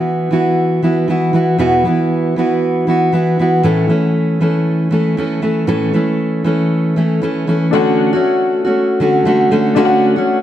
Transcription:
Already playing: steel-string acoustic guitar E3 B3 E4 F#4
0.31 steel-string acoustic guitar E3 B3 E4 F#4
0.82 steel-string acoustic guitar E3 B3 E4 F#4
1.08 steel-string acoustic guitar E3 B3 E4 F#4
1.33 steel-string acoustic guitar E3 B3 E4 F#4
1.58 steel-string acoustic guitar E2 B2 E3 B3 E4 F#4
1.85 steel-string acoustic guitar E3 B3 E4 F#4
2.36 steel-string acoustic guitar E3 B3 E4 F#4
2.87 steel-string acoustic guitar E3 B3 E4 F#4
3.12 steel-string acoustic guitar E3 B3 E4 F#4
3.39 steel-string acoustic guitar E3 B3 E4 F#4
3.63 steel-string acoustic guitar A2 E3 A3 C#4 A4
3.88 steel-string acoustic guitar E3 A3 C#4 A4
4.41 steel-string acoustic guitar E3 A3 C#4 A4
4.91 steel-string acoustic guitar E3 A3 C#4 A4
5.17 steel-string acoustic guitar E3 A3 C#4 A4
5.42 steel-string acoustic guitar E3 A3 C#4 A4
5.67 steel-string acoustic guitar A2 E3 A3 C#4 A4
5.93 steel-string acoustic guitar E3 A3 C#4 A4
6.44 steel-string acoustic guitar E3 A3 C#4 A4
6.96 steel-string acoustic guitar E3 A3 C#4 A4
7.22 steel-string acoustic guitar E3 A3 C#4 A4
7.47 steel-string acoustic guitar E3 A3 C#4 A4
7.71 steel-string acoustic guitar D3 A3 C#4 F#4, upright piano D4 A4 C#5
7.75 upright piano F#5
8.13 steel-string acoustic guitar A3 C#4 F#4
8.64 steel-string acoustic guitar A3 C#4 F#4
9.00 steel-string acoustic guitar D3 A3 C#4 F#4
9.25 steel-string acoustic guitar D3 A3 C#4 F#4
9.51 steel-string acoustic guitar D3 A3 C#4 F#4
9.75 steel-string acoustic guitar D3 A3 C#4 F#4, upright piano D4 A4 C#5
9.79 upright piano F5
9.85 upright piano F#5
10.16 steel-string acoustic guitar A3 C#4 F#4

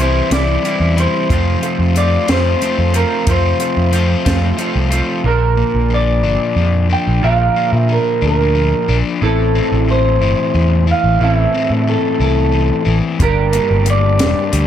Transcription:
Already playing: picked electric bass C2
0.00 overdriven electric guitar E3 G3 C4 E4, clean electric guitar C5
0.31 picked electric bass C2, overdriven electric guitar E3 G3 C4 E4, clean electric guitar D5, snare, closed hi-hat
0.63 overdriven electric guitar E3 G3 C4 E4, closed hi-hat
0.80 picked electric bass E2
0.96 overdriven electric guitar E3 G3 C4 E4, closed hi-hat
1.00 clean electric guitar C5
1.29 overdriven electric guitar F2 C3 F3 A3 C4 F4, picked electric bass F2, kick, closed hi-hat
1.61 overdriven electric guitar F3 A3 C4 F4, closed hi-hat
1.79 picked electric bass F2
1.94 overdriven electric guitar F3 A3 C4 F4, clean electric guitar D5, closed hi-hat
2.27 picked electric bass F2, overdriven electric guitar F3 A3 C4 F4, clean electric guitar C5, snare, closed hi-hat
2.61 overdriven electric guitar F3 A3 C4 F4, closed hi-hat
2.79 picked electric bass F2
2.93 overdriven electric guitar F3 A3 C4 F4, clean electric guitar A#4, closed hi-hat
3.27 overdriven electric guitar F2 C3 F3 A3 C4 F4, picked electric bass F2, clean electric guitar C5, kick, closed hi-hat
3.59 overdriven electric guitar F3 A3 C4 F4, closed hi-hat
3.77 picked electric bass F2
3.91 overdriven electric guitar F3 A3 C4 F4, closed hi-hat
4.25 picked electric bass F2, overdriven electric guitar F3 A3 C4 F4, kick, snare, closed hi-hat
4.57 overdriven electric guitar F3 A3 C4 F4, closed hi-hat
4.76 picked electric bass C2
4.90 overdriven electric guitar F3 A3 C4 F4, closed hi-hat
5.24 picked electric bass A#1, overdriven electric guitar A#2 D3 F3 A#3 D4, clean electric guitar A#4
5.28 overdriven electric guitar A#4
5.57 overdriven electric guitar A#3
5.74 picked electric bass A#1
5.90 overdriven electric guitar F3
5.94 clean electric guitar D5
6.23 picked electric bass G1, overdriven electric guitar D4
6.56 picked electric bass F2, overdriven electric guitar F3
6.90 overdriven electric guitar D4, clean electric guitar G5
7.08 picked electric bass A#1
7.21 picked electric bass A#1, overdriven electric guitar A#2 D3 F3 A#3 D4 A#4, clean electric guitar F5
7.56 overdriven electric guitar A#3
7.72 picked electric bass A#2, clean electric guitar E5
7.89 overdriven electric guitar F3, clean electric guitar A#4
8.22 picked electric bass D2, overdriven electric guitar D4
8.26 clean electric guitar A#4
8.55 overdriven electric guitar F3
8.88 picked electric bass A#1, overdriven electric guitar D4
9.21 picked electric bass A1, overdriven electric guitar A2 E3 C4 E4 A4, clean electric guitar A4
9.55 overdriven electric guitar C4
9.72 picked electric bass A1
9.88 overdriven electric guitar E3, clean electric guitar C5
10.21 picked electric bass G1, overdriven electric guitar E4
10.54 picked electric bass E2, overdriven electric guitar E3
10.87 overdriven electric guitar E4
10.91 clean electric guitar F5
11.04 picked electric bass A1
11.20 picked electric bass A1, overdriven electric guitar A2 E3 C4 E4 A4, clean electric guitar F5
11.33 clean electric guitar E5
11.54 overdriven electric guitar C4
11.70 picked electric bass A2
11.87 overdriven electric guitar E3, clean electric guitar A4
12.20 picked electric bass C2, overdriven electric guitar E4, clean electric guitar A4
12.52 overdriven electric guitar E3
12.85 picked electric bass A1, overdriven electric guitar E4
13.19 picked electric bass G1, overdriven electric guitar G2 D3 G3 A#3 D4, analog synth pad G4 D5, clean electric guitar A#4, kick, closed hi-hat
13.23 overdriven electric guitar G4
13.53 overdriven electric guitar A#3, closed hi-hat
13.71 picked electric bass G1
13.86 overdriven electric guitar G3, closed hi-hat
13.90 clean electric guitar D5
14.19 picked electric bass E1, overdriven electric guitar D4, snare, closed hi-hat
14.53 picked electric bass D2, overdriven electric guitar G3, closed hi-hat

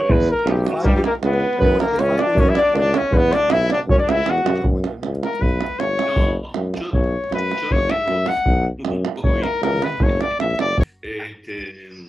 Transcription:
Already playing: flugelhorn C#5
0.09 tuba E2, flugelhorn B4, davul low
0.20 davul high
0.31 flugelhorn A#4
0.39 davul high
0.45 tuba B1, davul high
0.49 flugelhorn G4
0.67 flugelhorn F#4, davul high
0.82 tuba G2, trumpet G3 A#3, flugelhorn A#4, davul low
0.87 flugelhorn G4
0.96 trumpet G3, flugelhorn G4, davul high
1.04 trumpet A#3, flugelhorn A#4, davul high
1.15 davul high
1.23 tuba C#2, trumpet B3, flugelhorn B4, davul high
1.34 davul high
1.53 davul high
1.59 tuba F#2, trumpet B3, flugelhorn B4, davul low
1.80 trumpet A#3, flugelhorn A#4, davul high
1.91 davul high
1.98 tuba C#2, trumpet C#4, flugelhorn C#5, davul high
2.17 trumpet D4, flugelhorn D5, davul high
2.35 tuba F#2, davul low
2.39 trumpet C#4, flugelhorn C#5
2.48 trumpet E4, flugelhorn E5, davul high
2.55 flugelhorn D5, davul high
2.61 trumpet D4
2.67 davul high
2.73 tuba C#2, flugelhorn D5, davul high
2.79 trumpet D4
2.94 trumpet C#4, flugelhorn C#5, davul high
3.11 tuba E2, flugelhorn B4, davul low
3.17 trumpet B3
3.22 davul high
3.32 trumpet D4, flugelhorn D5, davul high
3.43 davul high
3.49 tuba B1, trumpet E4, flugelhorn E5, davul high
3.70 trumpet D4, flugelhorn D5, davul high
3.88 tuba F#2, flugelhorn C#5, davul low
3.92 trumpet C#4
3.99 trumpet D4, flugelhorn D5, davul high
4.06 tuba C#2, flugelhorn E5, davul high
4.11 trumpet E4
4.18 davul high
4.26 tuba E2, flugelhorn F#5, davul high
4.30 trumpet F#4
4.38 davul high
4.45 tuba F#2, davul high
4.56 davul high
4.64 tuba F#2, davul low
4.84 davul high
5.03 tuba C#2, davul high
5.23 trumpet A#4, davul high
5.33 davul high
5.40 tuba B1, trumpet B4, davul low
5.61 davul high
5.78 tuba G1, trumpet C#5, davul high
5.99 davul high
6.09 davul high
6.16 tuba F#1, davul low
6.54 tuba F#2, davul high
6.74 davul high
6.85 davul high
6.93 tuba B1, trumpet C#5, davul low
7.04 davul high
7.24 davul high
7.31 tuba F#2, trumpet B4, davul high
7.51 davul high
7.63 davul high
7.70 tuba F#1, trumpet C#5, davul low
7.90 trumpet E5, davul high
8.08 tuba F#2, davul high
8.26 trumpet F#5, davul high
8.37 davul high
8.46 tuba B1, davul low
8.85 tuba F#2, davul high
9.05 davul high
9.16 davul high
9.23 tuba F#1, trumpet C#5, davul low
9.43 trumpet A#4, davul high
9.61 tuba C#2, trumpet A#4, davul high
9.82 trumpet B4, davul high
9.92 davul high
10.00 tuba F#1, trumpet C#5, davul low
10.12 davul high
10.21 trumpet D5, davul high
10.31 davul high
10.39 tuba A#1, trumpet E5, davul high
10.50 davul high
10.58 tuba F#1, trumpet D5, davul high
10.69 davul high
10.77 tuba F#1, trumpet C#5, davul low

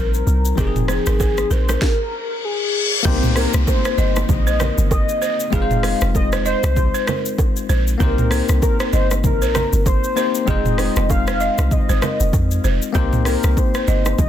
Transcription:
Already playing: log drum bass A#1, tine electric piano G3 C4 D#4 A#4, balafon A#4, soft synth lead A#4
0.14 shaker
0.27 log drum bass C2, shaker
0.45 shaker
0.55 log drum bass F1, tine electric piano F3 C4 D#4, soft synth lead G#4, balafon A#4, kick, low conga, shaker
0.60 tine electric piano G4
0.67 tine electric piano G#4
0.76 mid tom, shaker
0.88 balafon C5, cross-stick, low bongo, shaker
1.06 log drum bass G#1, balafon A#4, cross-stick, shaker
1.20 soft synth lead G#4, balafon C5, kick, high bongo, shaker
1.38 cross-stick, shaker
1.51 log drum bass A#1, balafon A#4, soft synth lead C5, shaker
1.69 balafon A#4, cross-stick, high bongo, low bongo, shaker
1.82 soft synth lead A#4, kick, snare, reverse cymbal
2.45 soft synth lead G#4
3.03 log drum bass C2, tine electric piano A#3 C4 D#4 G4, balafon A#4, kick, crash, downlifter, low conga, shaker
3.08 tine electric piano C5
3.23 mid tom, shaker
3.36 soft synth lead A#4, balafon C5, cross-stick, open hi-hat, high bongo, shaker
3.54 log drum bass C2, cross-stick, shaker
3.67 soft synth lead C5, kick, high bongo, shaker
3.85 balafon C5, cross-stick, shaker
3.98 log drum bass G1, balafon D#5, shaker
4.16 cross-stick, low bongo, shaker
4.29 log drum bass A#1, soft synth lead D#5, kick, low conga, shaker
4.47 balafon C5, shaker
4.60 balafon A#4, cross-stick, low bongo, low conga, shaker
4.78 log drum bass G1, shaker
4.91 soft synth lead D#5, kick, high bongo, shaker
5.09 shaker
5.22 balafon C5, shaker
5.40 shaker
5.50 log drum bass F1, tine electric piano G#3 C4 D#4 F4, balafon G#4, soft synth lead F5, kick, low conga, shaker
5.55 tine electric piano B4
5.62 tine electric piano C5
5.71 mid tom, shaker
5.83 balafon C5, cross-stick, open hi-hat, high bongo, shaker
6.01 log drum bass F1, cross-stick, shaker
6.15 soft synth lead D#5, kick, high bongo, shaker
6.32 balafon C5, cross-stick, shaker
6.46 soft synth lead C5, balafon D#5, shaker
6.63 log drum bass C2, cross-stick, low bongo, shaker
6.77 kick, low conga, shaker
6.94 balafon C5, shaker
7.07 balafon A#4, cross-stick, low bongo, low conga, shaker
7.26 shaker
7.38 kick, high bongo, shaker
7.56 shaker
7.69 log drum bass A#1, balafon C5, shaker
7.87 shaker
7.98 log drum bass C2, tine electric piano A#3 C4 D#4 G4, balafon A#4, soft synth lead A#4, kick, low conga, shaker
8.03 tine electric piano C5
8.18 mid tom, shaker
8.31 balafon C5, cross-stick, open hi-hat, high bongo, shaker
8.49 log drum bass C2, cross-stick, shaker
8.62 soft synth lead A#4, kick, high bongo, shaker
8.80 balafon C5, cross-stick, shaker
8.93 log drum bass G1, soft synth lead C5, balafon D#5, shaker
9.11 cross-stick, low bongo, shaker
9.24 log drum bass A#1, soft synth lead A#4, kick, low conga, shaker
9.42 balafon C5, shaker
9.55 balafon A#4, cross-stick, low bongo, low conga, shaker
9.73 log drum bass G1, shaker
9.86 soft synth lead C5, kick, high bongo, shaker
10.04 shaker
10.16 tine electric piano A#3 C4 D#4 G4 C5, balafon C5, shaker
10.35 shaker
10.46 log drum bass F1, tine electric piano G#3 C4 D#4 F4, balafon G#4, soft synth lead D#5, kick, low conga, shaker
10.50 tine electric piano C5
10.66 mid tom, shaker
10.78 balafon C5, cross-stick, open hi-hat, high bongo, low bongo, shaker
10.96 log drum bass F1, cross-stick, low bongo, shaker
11.10 soft synth lead F5, kick, high bongo, shaker
11.27 balafon C5, cross-stick, shaker
11.40 balafon D#5, shaker
11.58 log drum bass C2, cross-stick, high bongo, low bongo, shaker
11.71 soft synth lead D#5, kick, low conga, shaker
11.89 log drum bass G#1, balafon C5, shaker
12.02 balafon A#4, cross-stick, low bongo, low conga, shaker
12.20 log drum bass F1, shaker
12.33 log drum bass F2, kick, high bongo, shaker
12.51 shaker
12.64 log drum bass F1, balafon C5, shaker
12.82 shaker
12.93 log drum bass C2, tine electric piano A#3 C4 D#4 G4, balafon A#4, kick, low conga, shaker
12.98 tine electric piano C5
13.13 mid tom, shaker
13.25 soft synth lead A#4, balafon C5, cross-stick, open hi-hat, high bongo, shaker
13.43 log drum bass C2, cross-stick, shaker
13.57 soft synth lead C5, kick, high bongo, shaker
13.74 balafon C5, cross-stick, shaker
13.88 log drum bass G1, balafon D#5, shaker
14.06 cross-stick, low bongo, shaker
14.19 log drum bass A#1, soft synth lead D#5, kick, low conga, shaker

